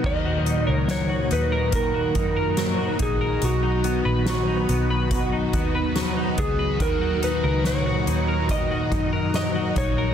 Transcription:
0.00 1.72 D#3 medium
0.00 0.13 B3 soft
0.00 0.25 D#4 soft
0.04 0.64 D#2 medium
0.04 3.39 A#2 medium
0.04 3.39 D#3 medium
0.04 10.13 F#3 medium
0.04 10.13 D#4 medium
0.04 10.13 F#4 medium
0.04 0.68 D#5 medium
0.04 kick loud
0.04 crash medium
0.25 1.09 F#4 medium
0.46 1.30 D#4 medium
0.46 closed hi-hat soft
0.67 1.28 C#2 medium
0.67 1.51 A#4 medium
0.67 0.90 C#5 medium
0.88 2.57 F#3 medium
0.88 1.32 C#5 medium
0.88 snare loud
0.88 closed hi-hat medium
1.09 1.94 F#4 medium
1.31 2.11 D#2 medium
1.31 2.15 D#4 medium
1.31 1.75 B4 medium
1.31 closed hi-hat soft
1.52 2.35 A#4 medium
1.72 5.22 D#3 medium
1.72 2.97 A#4 medium
1.72 kick medium
1.72 closed hi-hat medium
1.94 2.78 F#4 medium
2.15 2.96 F#2 medium
2.15 2.99 D#4 medium
2.15 kick medium
2.15 closed hi-hat soft
2.36 3.20 A#4 medium
2.57 4.26 F#3 medium
2.57 snare medium
2.57 closed hi-hat medium
2.78 3.62 F#4 medium
2.99 3.40 A#1 medium
2.99 3.63 D#4 medium
2.99 3.45 G#4 medium
2.99 kick loud
2.99 closed hi-hat medium
3.21 3.51 A#4 medium
3.42 4.02 B1 medium
3.42 10.13 D#3 medium
3.42 6.77 B3 medium
3.42 4.28 F#4 medium
3.42 closed hi-hat medium
3.63 4.47 D#4 medium
3.84 4.68 B3 medium
3.84 closed hi-hat soft
4.05 4.66 A#1 medium
4.05 4.89 B4 medium
4.26 5.95 F#3 medium
4.26 5.93 F#4 medium
4.26 snare loud
4.26 closed hi-hat medium
4.48 5.32 D#4 medium
4.69 5.49 B1 medium
4.69 5.52 B3 medium
4.69 closed hi-hat medium
4.90 5.74 B4 medium
5.11 6.89 B2 medium
5.11 kick medium
5.11 closed hi-hat medium
5.33 6.16 D#4 medium
5.53 6.34 D#2 medium
5.53 6.37 B3 medium
5.53 kick medium
5.53 closed hi-hat soft
5.75 6.58 B4 medium
5.96 7.64 F#3 medium
5.96 snare medium
5.96 closed hi-hat medium
6.17 7.01 D#4 medium
6.38 6.78 C#2 medium
6.38 6.89 B3 medium
6.38 6.78 G#4 medium
6.38 kick loud
6.38 closed hi-hat medium
6.59 6.89 B4 medium
6.80 7.40 D#2 loud
6.80 10.13 A#2 medium
6.80 8.49 D#3 medium
6.80 7.24 A#4 medium
6.80 kick loud
6.80 closed hi-hat medium
7.01 7.85 F#4 medium
7.22 8.06 D#4 medium
7.22 7.66 B4 medium
7.22 closed hi-hat soft
7.43 8.04 C#2 medium
7.43 8.27 A#4 medium
7.65 9.34 F#3 medium
7.65 8.51 C#5 medium
7.65 snare loud
7.65 closed hi-hat medium
7.86 8.70 F#4 medium
8.07 8.87 D#2 medium
8.07 8.91 D#4 medium
8.07 closed hi-hat medium
8.28 9.12 A#4 medium
8.49 10.13 D#3 medium
8.49 9.34 D#5 loud
8.49 kick medium
8.49 closed hi-hat medium
8.71 9.55 F#4 medium
8.92 9.72 F#2 medium
8.92 9.76 D#4 medium
8.92 kick medium
8.92 closed hi-hat soft
9.13 9.97 A#4 medium
9.34 10.13 F#3 medium
9.34 9.77 D#5 loud
9.34 snare medium
9.34 closed hi-hat medium
9.55 10.13 F#4 medium
9.76 10.13 A#1 medium
9.76 10.13 D#4 medium
9.76 10.13 C#5 medium
9.76 kick loud
9.76 closed hi-hat medium
9.98 10.13 A#4 medium

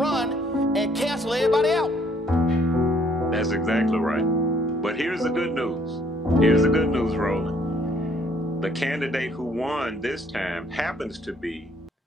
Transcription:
0.00 2.24 A2 medium
0.00 0.93 E3 soft
0.00 0.52 C#4 soft
0.11 1.80 E4 soft
0.54 2.24 C#4 soft
1.40 2.25 A4 soft
2.28 6.26 E2 medium
2.74 4.64 B2 soft
3.21 4.15 E3 soft
3.68 5.71 A3 soft
4.16 6.27 E3 soft
5.20 6.28 B3 soft
6.25 10.71 A1 soft
6.25 10.73 E2 soft
6.30 10.76 E3 soft
6.30 10.78 A3 soft
6.35 10.80 C#4 soft
6.35 10.83 A4 soft

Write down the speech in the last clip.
run and cancel everybody out. That's exactly right. But here's the good news. Here's the good news, Roland. The candidate who won this time happens to be